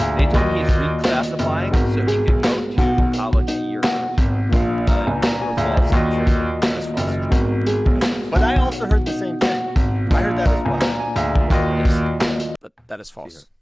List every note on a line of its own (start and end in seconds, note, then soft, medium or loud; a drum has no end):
0.00 0.26 D2 medium
0.00 0.29 A#2 medium
0.00 0.30 A#3 medium
0.00 0.31 D4 medium
0.00 0.20 F4 medium
0.00 0.18 G#4 medium
0.00 0.19 D5 medium
0.00 0.36 F5 medium
0.00 0.36 G#5 medium
0.00 0.36 A#5 medium
0.00 closed hi-hat medium
0.19 0.33 F4 medium
0.19 0.52 D5 medium
0.19 kick medium
0.31 0.88 D#2 loud
0.31 1.69 D#3 medium
0.31 1.70 A#3 medium
0.31 1.71 F4 medium
0.31 kick medium
0.31 closed hi-hat medium
0.36 1.72 F#4 medium
0.36 1.73 D#5 loud
0.69 kick medium
0.69 closed hi-hat medium
1.04 snare loud
1.04 clap medium
1.04 closed hi-hat loud
1.23 closed hi-hat medium
1.39 1.66 F#1 medium
1.39 closed hi-hat medium
1.71 2.16 G#1 loud
1.71 2.77 G#2 medium
1.71 2.77 G#3 medium
1.71 2.75 B3 medium
1.71 2.78 F#4 medium
1.71 2.78 A#4 loud
1.71 kick loud
1.71 closed hi-hat medium
2.07 2.74 G#4 medium
2.07 closed hi-hat medium
2.28 2.40 B1 medium
2.28 kick loud
2.44 snare loud
2.44 clap loud
2.44 closed hi-hat loud
2.75 3.05 B1 loud
2.75 4.47 B2 medium
2.75 4.48 B3 medium
2.75 4.49 D#4 medium
2.75 3.44 F#4 medium
2.75 kick loud
2.75 closed hi-hat medium
2.80 4.50 F#4 medium
2.80 2.87 F5 medium
2.88 4.54 F#5 medium
2.98 kick medium
3.13 closed hi-hat medium
3.33 kick loud
3.48 3.79 D#4 medium
3.48 closed hi-hat medium
3.83 4.14 F#4 medium
3.83 snare loud
3.83 clap medium
3.83 closed hi-hat medium
4.18 4.45 G#1 medium
4.18 kick medium
4.18 closed hi-hat medium
4.49 5.87 A#2 medium
4.49 5.88 A#3 medium
4.49 5.89 D4 medium
4.49 kick loud
4.49 closed hi-hat medium
4.53 4.95 A#1 loud
4.53 4.87 F4 medium
4.53 4.88 F5 medium
4.87 5.07 D5 medium
4.87 5.07 A#5 medium
4.87 kick medium
4.87 closed hi-hat medium
5.07 5.19 C#2 medium
5.07 5.21 G#5 medium
5.23 5.41 D5 medium
5.23 5.41 A#5 medium
5.23 snare loud
5.23 clap medium
5.23 closed hi-hat loud
5.42 5.56 G#5 medium
5.57 5.84 D2 loud
5.57 5.76 G#4 medium
5.57 5.76 F5 medium
5.57 closed hi-hat medium
5.77 5.91 F4 medium
5.77 6.10 D5 medium
5.77 kick medium
5.89 6.46 D#2 loud
5.89 7.27 D#3 medium
5.89 7.28 A#3 medium
5.89 7.29 F4 medium
5.89 kick medium
5.89 closed hi-hat medium
5.94 7.30 F#4 medium
5.94 7.31 D#5 loud
6.27 kick medium
6.27 closed hi-hat medium
6.62 snare loud
6.62 clap loud
6.62 closed hi-hat medium
6.97 7.24 F#1 medium
6.97 closed hi-hat medium
7.29 7.74 G#1 loud
7.29 8.35 G#2 medium
7.29 8.35 G#3 medium
7.29 8.34 B3 medium
7.29 8.36 F#4 medium
7.29 8.37 A#4 medium
7.29 kick loud
7.29 closed hi-hat medium
7.66 8.32 G#4 medium
7.66 closed hi-hat medium
7.86 7.98 B1 medium
7.86 kick loud
8.02 snare loud
8.02 clap medium
8.02 closed hi-hat loud
8.33 8.63 B1 medium
8.33 10.06 B2 medium
8.33 10.06 B3 medium
8.33 10.07 D#4 medium
8.33 9.02 F#4 medium
8.33 kick loud
8.33 closed hi-hat medium
8.38 10.08 F#4 medium
8.38 8.45 F5 medium
8.47 10.12 F#5 medium
8.56 kick medium
8.72 closed hi-hat medium
8.91 kick loud
9.06 9.38 D#4 medium
9.06 closed hi-hat medium
9.41 9.73 F#4 medium
9.41 snare loud
9.41 clap medium
9.41 closed hi-hat loud
9.76 10.03 G#1 medium
9.76 kick medium
9.76 closed hi-hat medium
10.07 11.46 A#2 medium
10.07 11.46 A#3 medium
10.07 11.47 D4 medium
10.07 kick loud
10.11 10.53 A#1 loud
10.11 10.46 F4 medium
10.11 10.47 F5 medium
10.11 closed hi-hat medium
10.45 10.65 D5 medium
10.45 10.65 A#5 medium
10.45 kick medium
10.45 closed hi-hat medium
10.65 10.77 C#2 medium
10.65 10.80 G#5 medium
10.81 11.00 D5 medium
10.81 11.00 A#5 medium
10.81 snare loud
10.81 clap loud
10.81 closed hi-hat loud
11.00 11.15 G#5 medium
11.16 11.43 D2 loud
11.16 11.35 G#4 medium
11.16 11.34 F5 medium
11.16 closed hi-hat medium
11.35 11.49 F4 medium
11.35 11.68 D5 medium
11.35 kick medium
11.47 12.05 D#2 loud
11.47 12.56 D#3 medium
11.47 12.56 A#3 medium
11.47 12.56 F4 medium
11.47 kick medium
11.47 closed hi-hat medium
11.52 12.56 F#4 medium
11.52 12.56 D#5 loud
11.85 kick medium
11.85 closed hi-hat medium
12.20 snare loud
12.20 clap medium
12.20 closed hi-hat medium
12.40 closed hi-hat medium